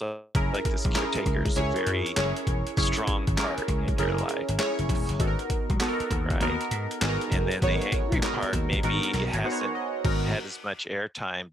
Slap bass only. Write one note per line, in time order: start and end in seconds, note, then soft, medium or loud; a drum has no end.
0.35 0.50 F#1 loud
0.85 0.93 A#1 medium
1.15 muted slap bass stroke soft
1.26 1.48 C#2 medium
1.56 1.71 C#2 loud
1.87 2.01 F#2 loud
2.17 2.32 F#1 medium
2.47 2.62 E1 medium
2.77 2.92 F#1 medium
3.28 3.35 G#1 medium
3.58 muted slap bass stroke soft
3.68 3.91 C#2 medium
3.99 4.21 F#1 medium
4.49 4.57 G#1 medium
4.79 4.87 F#1 medium
4.89 5.04 E1 medium
5.09 5.17 F#1 medium
5.20 5.34 G#1 loud
5.70 5.78 B1 medium
6.00 muted slap bass stroke soft
6.11 6.33 D#2 medium
6.41 6.56 D#2 loud
6.71 6.86 G#2 loud
7.02 7.16 G#1 medium
7.32 7.46 F#1 medium
7.62 7.77 G#1 loud
8.12 8.20 B1 medium
8.43 muted slap bass stroke soft
8.53 8.76 D#2 medium
8.83 8.98 G#1 loud
9.14 9.28 B1 medium
9.33 9.41 G#1 medium
10.05 10.33 G#1 medium